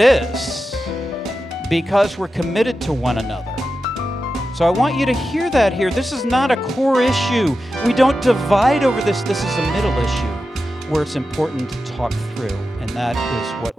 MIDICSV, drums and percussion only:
0, 0, Header, 1, 2, 480
1, 0, Start_track
1, 0, Tempo, 387347
1, 1071, Time_signature, 4, 2, 24, 8
1, 16970, End_track
2, 0, Start_track
2, 0, Title_t, "Drums"
2, 106, Note_on_c, 9, 38, 56
2, 230, Note_off_c, 9, 38, 0
2, 265, Note_on_c, 9, 38, 65
2, 388, Note_off_c, 9, 38, 0
2, 418, Note_on_c, 9, 38, 84
2, 542, Note_off_c, 9, 38, 0
2, 586, Note_on_c, 9, 38, 58
2, 587, Note_on_c, 9, 44, 58
2, 710, Note_off_c, 9, 38, 0
2, 711, Note_off_c, 9, 44, 0
2, 909, Note_on_c, 9, 49, 75
2, 911, Note_on_c, 9, 36, 75
2, 1033, Note_off_c, 9, 49, 0
2, 1035, Note_off_c, 9, 36, 0
2, 1075, Note_on_c, 9, 36, 22
2, 1199, Note_off_c, 9, 36, 0
2, 1552, Note_on_c, 9, 38, 75
2, 1553, Note_on_c, 9, 44, 57
2, 1553, Note_on_c, 9, 51, 68
2, 1554, Note_on_c, 9, 36, 24
2, 1676, Note_off_c, 9, 38, 0
2, 1677, Note_off_c, 9, 44, 0
2, 1677, Note_off_c, 9, 51, 0
2, 1678, Note_off_c, 9, 36, 0
2, 1869, Note_on_c, 9, 51, 49
2, 1993, Note_off_c, 9, 51, 0
2, 2034, Note_on_c, 9, 51, 67
2, 2035, Note_on_c, 9, 36, 28
2, 2158, Note_off_c, 9, 51, 0
2, 2159, Note_off_c, 9, 36, 0
2, 2518, Note_on_c, 9, 36, 25
2, 2522, Note_on_c, 9, 38, 71
2, 2523, Note_on_c, 9, 44, 60
2, 2523, Note_on_c, 9, 51, 77
2, 2642, Note_off_c, 9, 36, 0
2, 2645, Note_off_c, 9, 38, 0
2, 2647, Note_off_c, 9, 44, 0
2, 2647, Note_off_c, 9, 51, 0
2, 2998, Note_on_c, 9, 36, 27
2, 3001, Note_on_c, 9, 51, 70
2, 3122, Note_off_c, 9, 36, 0
2, 3125, Note_off_c, 9, 51, 0
2, 3478, Note_on_c, 9, 36, 18
2, 3483, Note_on_c, 9, 38, 73
2, 3485, Note_on_c, 9, 44, 54
2, 3485, Note_on_c, 9, 51, 76
2, 3602, Note_off_c, 9, 36, 0
2, 3607, Note_off_c, 9, 38, 0
2, 3608, Note_off_c, 9, 44, 0
2, 3608, Note_off_c, 9, 51, 0
2, 3787, Note_on_c, 9, 38, 62
2, 3788, Note_on_c, 9, 51, 52
2, 3911, Note_off_c, 9, 38, 0
2, 3912, Note_off_c, 9, 51, 0
2, 3958, Note_on_c, 9, 36, 24
2, 3958, Note_on_c, 9, 51, 69
2, 4082, Note_off_c, 9, 36, 0
2, 4082, Note_off_c, 9, 51, 0
2, 4433, Note_on_c, 9, 38, 76
2, 4434, Note_on_c, 9, 44, 58
2, 4434, Note_on_c, 9, 51, 75
2, 4436, Note_on_c, 9, 36, 29
2, 4557, Note_off_c, 9, 38, 0
2, 4558, Note_off_c, 9, 44, 0
2, 4558, Note_off_c, 9, 51, 0
2, 4560, Note_off_c, 9, 36, 0
2, 4751, Note_on_c, 9, 51, 47
2, 4875, Note_off_c, 9, 51, 0
2, 4911, Note_on_c, 9, 51, 71
2, 4915, Note_on_c, 9, 36, 20
2, 5035, Note_off_c, 9, 51, 0
2, 5039, Note_off_c, 9, 36, 0
2, 5386, Note_on_c, 9, 38, 78
2, 5387, Note_on_c, 9, 44, 53
2, 5387, Note_on_c, 9, 51, 70
2, 5396, Note_on_c, 9, 36, 27
2, 5510, Note_off_c, 9, 38, 0
2, 5511, Note_off_c, 9, 44, 0
2, 5511, Note_off_c, 9, 51, 0
2, 5520, Note_off_c, 9, 36, 0
2, 5881, Note_on_c, 9, 36, 28
2, 5887, Note_on_c, 9, 51, 68
2, 6005, Note_off_c, 9, 36, 0
2, 6011, Note_off_c, 9, 51, 0
2, 6362, Note_on_c, 9, 36, 24
2, 6363, Note_on_c, 9, 38, 79
2, 6364, Note_on_c, 9, 44, 52
2, 6364, Note_on_c, 9, 51, 73
2, 6486, Note_off_c, 9, 36, 0
2, 6487, Note_off_c, 9, 38, 0
2, 6488, Note_off_c, 9, 44, 0
2, 6488, Note_off_c, 9, 51, 0
2, 6530, Note_on_c, 9, 38, 32
2, 6654, Note_off_c, 9, 38, 0
2, 6687, Note_on_c, 9, 38, 46
2, 6694, Note_on_c, 9, 51, 48
2, 6811, Note_off_c, 9, 38, 0
2, 6818, Note_off_c, 9, 51, 0
2, 6844, Note_on_c, 9, 36, 27
2, 6845, Note_on_c, 9, 51, 69
2, 6968, Note_off_c, 9, 36, 0
2, 6969, Note_off_c, 9, 51, 0
2, 7322, Note_on_c, 9, 38, 78
2, 7324, Note_on_c, 9, 36, 26
2, 7324, Note_on_c, 9, 44, 64
2, 7324, Note_on_c, 9, 51, 74
2, 7446, Note_off_c, 9, 38, 0
2, 7447, Note_off_c, 9, 36, 0
2, 7448, Note_off_c, 9, 44, 0
2, 7448, Note_off_c, 9, 51, 0
2, 7639, Note_on_c, 9, 51, 52
2, 7763, Note_off_c, 9, 51, 0
2, 7805, Note_on_c, 9, 36, 25
2, 7807, Note_on_c, 9, 51, 78
2, 7929, Note_off_c, 9, 36, 0
2, 7931, Note_off_c, 9, 51, 0
2, 8287, Note_on_c, 9, 36, 27
2, 8290, Note_on_c, 9, 38, 77
2, 8291, Note_on_c, 9, 44, 55
2, 8291, Note_on_c, 9, 51, 81
2, 8411, Note_off_c, 9, 36, 0
2, 8414, Note_off_c, 9, 38, 0
2, 8415, Note_off_c, 9, 44, 0
2, 8415, Note_off_c, 9, 51, 0
2, 8608, Note_on_c, 9, 38, 58
2, 8609, Note_on_c, 9, 51, 52
2, 8732, Note_off_c, 9, 38, 0
2, 8733, Note_off_c, 9, 51, 0
2, 8768, Note_on_c, 9, 36, 20
2, 8768, Note_on_c, 9, 51, 84
2, 8892, Note_off_c, 9, 36, 0
2, 8892, Note_off_c, 9, 51, 0
2, 9248, Note_on_c, 9, 36, 26
2, 9255, Note_on_c, 9, 44, 56
2, 9255, Note_on_c, 9, 51, 81
2, 9372, Note_off_c, 9, 36, 0
2, 9379, Note_off_c, 9, 44, 0
2, 9379, Note_off_c, 9, 51, 0
2, 9572, Note_on_c, 9, 51, 52
2, 9696, Note_off_c, 9, 51, 0
2, 9726, Note_on_c, 9, 36, 29
2, 9734, Note_on_c, 9, 51, 81
2, 9850, Note_off_c, 9, 36, 0
2, 9858, Note_off_c, 9, 51, 0
2, 10039, Note_on_c, 9, 36, 71
2, 10163, Note_off_c, 9, 36, 0
2, 10198, Note_on_c, 9, 44, 68
2, 10198, Note_on_c, 9, 51, 83
2, 10202, Note_on_c, 9, 36, 28
2, 10322, Note_off_c, 9, 44, 0
2, 10322, Note_off_c, 9, 51, 0
2, 10326, Note_off_c, 9, 36, 0
2, 10679, Note_on_c, 9, 36, 28
2, 10679, Note_on_c, 9, 51, 76
2, 10803, Note_off_c, 9, 36, 0
2, 10803, Note_off_c, 9, 51, 0
2, 11158, Note_on_c, 9, 36, 26
2, 11163, Note_on_c, 9, 44, 63
2, 11163, Note_on_c, 9, 51, 80
2, 11282, Note_off_c, 9, 36, 0
2, 11287, Note_off_c, 9, 44, 0
2, 11287, Note_off_c, 9, 51, 0
2, 11471, Note_on_c, 9, 38, 68
2, 11472, Note_on_c, 9, 51, 86
2, 11595, Note_off_c, 9, 38, 0
2, 11596, Note_off_c, 9, 51, 0
2, 11635, Note_on_c, 9, 36, 31
2, 11759, Note_off_c, 9, 36, 0
2, 11952, Note_on_c, 9, 36, 98
2, 11953, Note_on_c, 9, 49, 92
2, 12076, Note_off_c, 9, 36, 0
2, 12077, Note_off_c, 9, 49, 0
2, 12120, Note_on_c, 9, 44, 64
2, 12244, Note_off_c, 9, 44, 0
2, 12441, Note_on_c, 9, 51, 54
2, 12565, Note_off_c, 9, 51, 0
2, 12595, Note_on_c, 9, 36, 28
2, 12595, Note_on_c, 9, 51, 84
2, 12719, Note_off_c, 9, 36, 0
2, 12719, Note_off_c, 9, 51, 0
2, 13077, Note_on_c, 9, 36, 21
2, 13086, Note_on_c, 9, 44, 66
2, 13086, Note_on_c, 9, 51, 91
2, 13201, Note_off_c, 9, 36, 0
2, 13210, Note_off_c, 9, 44, 0
2, 13210, Note_off_c, 9, 51, 0
2, 13402, Note_on_c, 9, 51, 60
2, 13526, Note_off_c, 9, 51, 0
2, 13558, Note_on_c, 9, 36, 22
2, 13566, Note_on_c, 9, 51, 79
2, 13682, Note_off_c, 9, 36, 0
2, 13690, Note_off_c, 9, 51, 0
2, 14037, Note_on_c, 9, 36, 27
2, 14045, Note_on_c, 9, 44, 64
2, 14045, Note_on_c, 9, 51, 88
2, 14161, Note_off_c, 9, 36, 0
2, 14169, Note_off_c, 9, 44, 0
2, 14169, Note_off_c, 9, 51, 0
2, 14363, Note_on_c, 9, 51, 55
2, 14487, Note_off_c, 9, 51, 0
2, 14518, Note_on_c, 9, 36, 22
2, 14526, Note_on_c, 9, 51, 77
2, 14642, Note_off_c, 9, 36, 0
2, 14650, Note_off_c, 9, 51, 0
2, 14837, Note_on_c, 9, 36, 62
2, 14961, Note_off_c, 9, 36, 0
2, 14999, Note_on_c, 9, 36, 30
2, 15009, Note_on_c, 9, 44, 67
2, 15009, Note_on_c, 9, 51, 84
2, 15123, Note_off_c, 9, 36, 0
2, 15132, Note_off_c, 9, 44, 0
2, 15132, Note_off_c, 9, 51, 0
2, 15320, Note_on_c, 9, 38, 50
2, 15322, Note_on_c, 9, 51, 54
2, 15444, Note_off_c, 9, 38, 0
2, 15445, Note_off_c, 9, 51, 0
2, 15477, Note_on_c, 9, 36, 22
2, 15479, Note_on_c, 9, 51, 81
2, 15601, Note_off_c, 9, 36, 0
2, 15603, Note_off_c, 9, 51, 0
2, 15794, Note_on_c, 9, 36, 60
2, 15918, Note_off_c, 9, 36, 0
2, 15958, Note_on_c, 9, 36, 21
2, 15962, Note_on_c, 9, 44, 62
2, 15962, Note_on_c, 9, 51, 88
2, 16082, Note_off_c, 9, 36, 0
2, 16086, Note_off_c, 9, 44, 0
2, 16086, Note_off_c, 9, 51, 0
2, 16275, Note_on_c, 9, 36, 90
2, 16277, Note_on_c, 9, 49, 87
2, 16398, Note_off_c, 9, 36, 0
2, 16401, Note_off_c, 9, 49, 0
2, 16916, Note_on_c, 9, 44, 56
2, 16916, Note_on_c, 9, 51, 82
2, 16918, Note_on_c, 9, 36, 25
2, 16970, Note_off_c, 9, 36, 0
2, 16970, Note_off_c, 9, 44, 0
2, 16970, Note_off_c, 9, 51, 0
2, 16970, End_track
0, 0, End_of_file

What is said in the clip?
is because we're committed to one another. So I want you to hear that here. This is not a core issue. We don't divide over this. This is a middle issue where it's important to talk through. And that is what